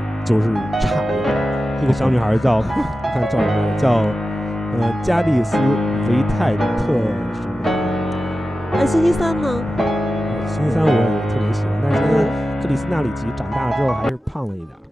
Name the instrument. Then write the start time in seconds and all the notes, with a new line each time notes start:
grand piano
Already playing: G#1 G#2 C4 F#4 G#4 D#5
0.55 G#5
0.73 D#5 F#5
0.91 C5 D#5
1.09 G#4 C5
1.24 C#2 C#3 C#4 G#4 B4
1.29 D#5
1.36 E5
2.69 G#5 B5
3.04 E5 G#5
3.22 C#5 E5
3.37 G#1 G#2 D#3 G#4 C5
3.42 E5
3.48 F#5
4.82 G#5
5.17 E5
5.52 G#1 G#2 D#4 G#4 C5 G#5
6.58 A#1 A#2 D4 A#4 B4 G#5
7.64 F#1 F#2 D#4 A4 C#5 F#5
8.72 G#1 G#2 F#4 A4 C5 G#5
9.78 G#1 G#2 E4 G#4 C#5 G5
9.87 G#5
10.85 G#1 G#2 D#4 G#4 C5 F#5
11.90 C#2 C#3 C#4 G#4 B4
11.96 E5
13.52 G#5 B5
13.71 E5 G#5
13.88 C#6
14.04 C#4 G#4